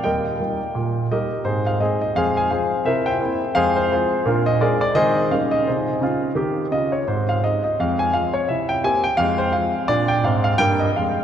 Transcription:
X:1
M:4/4
L:1/8
Q:"Swing" 1/4=171
K:Ab
V:1 name="Grand piano"
[Beg]6 [GBe]2 | [EAc] f [Ace] e [Acf] a [Acf]2 | [Bc=e] [ceg]3 [Acf] c [FAc]2 | [=DFB] e [AB=d] d [Ace]2 f e |
[EAc]6 e d | c f e e f a f d | =e g a g f c f2 | =d g f f g e f2 |]
V:2 name="Grand piano" clef=bass
[E,,G,]2 [G,B,E]2 B,,2 [G,B,E]2 | [A,,C]2 [A,CE]2 [F,,A,]2 [A,CF]2 | [C,=E]2 [B,CE]2 [F,,A,]2 [A,C]2 | B,,2 [A,=DF]2 [E,A,CE]2 [_D,G,B,E]2 |
C,2 [D,F]2 [E,G]2 [D,F]2 | [A,,C]2 [A,CE]2 [F,,A,]2 [A,CF]2 | [C,=E]2 [B,CG]2 [F,,A,]2 [A,CF]2 | [B,,=D]2 [A,,C]2 [G,,B,]2 [F,,A,]2 |]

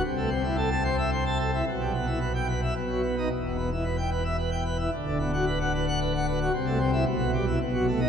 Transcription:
X:1
M:3/4
L:1/16
Q:1/4=111
K:Em
V:1 name="Pipe organ"
C, A, C E A a c e c a A E | B,, G, B, E B g B e B,, F, B, ^D | E,, B,, B, E B g B e B g B E | D,, D, B, F B f B f B f B F |
C, A, C E B,, B, G, E B,, F, A, ^D |]
V:2 name="Pipe organ" clef=bass
C,,12 | B,,,8 B,,,4 | E,,,12 | D,,,12 |
C,,4 B,,,4 B,,,4 |]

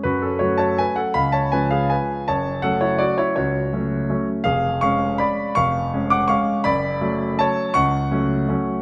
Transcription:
X:1
M:3/4
L:1/8
Q:1/4=164
K:F#m
V:1 name="Grand piano"
[FB] [CA] [Fc] [ca] [Bg] [Af] | [^eb] [ca] [Bg] [Ge] [Bg]2 | [ca]2 [Af] [Ec] [Fd] [Ec] | [Fc]4- [Fc] z |
[G^e]2 [ec']2 [db]2 | [^ec']3 [fd'] [ec']2 | [db]4 [ca]2 | [fc']6 |]
V:2 name="Grand piano" clef=bass
F,,2 [F,A,C]4 | C,,2 [^E,G,C]4 | F,,,2 [F,A,C]4 | C,,2 [F,A,C]2 [F,A,C]2 |
^E,,,2 [G,C]4 | ^E,,,2 [G,C]2 [G,C]2 | F,,,2 [F,A,C]4 | C,,2 [F,A,C]2 [F,A,C]2 |]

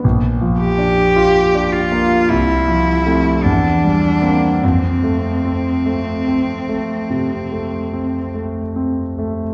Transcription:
X:1
M:4/4
L:1/8
Q:1/4=49
K:F
V:1 name="Cello"
z G2 F E2 D2 | C6 z2 |]
V:2 name="Grand piano"
(3B,,, F, D (3F D B, (3C,, F, [A,C] (3E,, G, [B,C] | (3F,, A, C (3A, C A, (3C, A, C (3A, C A, |]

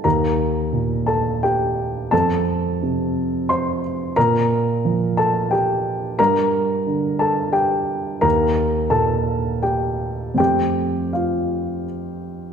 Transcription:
X:1
M:3/4
L:1/8
Q:1/4=87
K:Eblyd
V:1 name="Grand piano"
[Bb]3 [Aa] [Gg]2 | [Aa]4 [cc'] z | [Bb]3 [Aa] [Gg]2 | [Bb]3 [Aa] [Gg]2 |
[Bb]2 [Aa]2 [Gg]2 | [Gg]2 [Ff]2 z2 |]
V:2 name="Grand piano" clef=bass
E,,2 B,,4 | F,,2 C,4 | B,,2 F,4 | G,,2 D,4 |
E,,2 B,,4 | [F,,F,A,C]6 |]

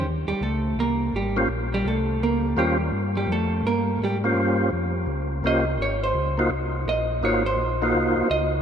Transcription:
X:1
M:4/4
L:1/8
Q:"Swing" 1/4=167
K:Ebmix
V:1 name="Hollow-body jazz guitar"
z [G,G] [=A,=A]2 [B,B]2 [G,G] z | z [G,G] [=A,=A]2 [B,B]2 [G,G] z | z [G,G] [=A,=A]2 [B,B]2 [G,G] z | z6 e2 |
d c3 z2 e2 | d c3 z2 e2 |]
V:2 name="Tonewheel organ"
z6 z [B,DFGc] | z6 [B,DFGc] z | z6 z [B,DFGc]- | [B,DFGc]2 z4 [B,DFGc] z |
z3 [B,EF_Gc] z4 | [B,EF_Gc] z2 [B,EFGc]3 z2 |]
V:3 name="Tonewheel organ" clef=bass
E,, E,, D,,2 C,,2 A,,,2 | B,,,2 C,,2 D,,2 E,,2 | G,,2 F,,2 G,,2 A,,2 | G,,2 F,,2 D,,2 C,,2 |
A,,,2 D,,2 C,,2 B,,,2 | A,,,2 B,,,2 C,, C,, D,,2 |]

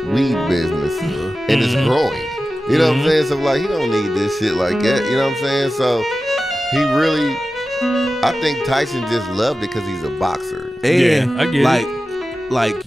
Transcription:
X:1
M:3/4
L:1/16
Q:1/4=115
K:F#mix
V:1 name="Viola"
C,2 D E F G F E F2 E2 | F c B2 A2 G F G2 A G | F2 E F G A G F G2 F2 | [K:F#] G, c B2 A2 G F G2 A B |
c f e2 d2 c B A2 B c | B, c B2 A2 G F E D2 E | E4 F6 z2 | [K:F#mix] B, B A2 G2 F E F2 G F |]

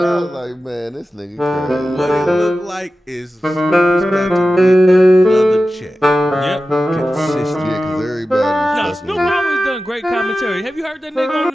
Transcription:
X:1
M:4/4
L:1/8
Q:"Swing" 1/4=208
K:Dphr
V:1 name="Tenor saxophone" clef=bass
F, z6 z | z D,2 C,2 D, D, F,- | F, z6 E, | E, F,2 G, G, F,2 ^F,- |
^F, F,3 A,3 z | z D,2 ^C,2 z D, =E, | C, E, D,2 E,3 z | z C D3 z2 F |
G3 z2 F G2- | G z4 C E F |]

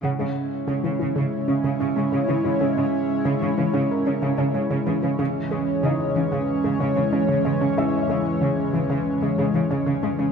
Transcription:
X:1
M:4/4
L:1/16
Q:1/4=93
K:C#dor
V:1 name="Felt piano"
f12 z4 | z8 A8 | z4 [Dd]12 | [Ee]8- [Ee]2 [G,G]6 |]
V:2 name="Analog synth pad"
[G,CEc]16- | [G,CEc]16 | [E,G,Cc]16- | [E,G,Cc]16 |]
V:3 name="Synth pluck" clef=bass
C, G, z2 C, E, E, C, z C C, C G, C, E, E, | C, G, z2 C, E, E, C, z C C, C G, C, E, E, | C, z G, z C, z E, C, z G, C, E, C C, G, C | C, z G, z C, z E, C, z G, C, E, C C, G, C |]
V:4 name="Cello section" clef=bass
C, C, z2 C, C, C, C, z C, C, C, C, C, C, C, | C, C, z2 C, C, C, C, z C, C, C, C, C, C, C, | C, z C, z C, z C, C, z C, C, C, C, C, C, C, | C, z C, z C, z C, C, z C, C, C, C, C, C, C, |]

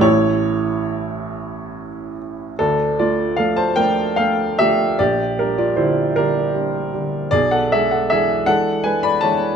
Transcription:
X:1
M:6/8
L:1/16
Q:3/8=50
K:Dm
V:1 name="Grand piano"
[E^c]8- [Ec]2 z2 | [DA]2 [Fd]2 [Af] [ca] [Bg]2 [Af]2 [Ge]2 | [Gd]2 [DB] [Fd] [Ec]2 [DB]6 | [^Gd] [A^f] [Ge] [Af] [Ge]2 [Af]2 [=B^g] [d=b] [^ca]2 |]
V:2 name="Grand piano" clef=bass
[A,,,A,,E,A,]12 | D,,2 [A,D]2 [F,A,D]2 [F,A,D]2 [A,D]2 [F,A,D]2 | B,,,2 G,2 [D,G,D]2 [D,G,]2 [G,D]2 [D,G,D]2 | =B,,,2 [^G,D]2 [E,G,D]2 [E,G,D]2 [G,D]2 [E,G,D]2 |]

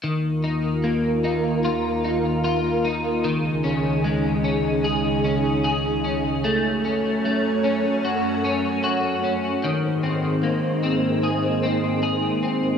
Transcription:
X:1
M:4/4
L:1/8
Q:1/4=75
K:Ebdor
V:1 name="Clean electric guitar"
E, E B, E F E F E | E, D A, D A D A D | =A, D A, D G D G D | E, C B, C A C A C |]
V:2 name="String machine"
[E,,E,B,FB]8 | [D,,D,A,EA]8 | [G,,G,=A,Dd]8 | [A,,A,B,Ec]8 |]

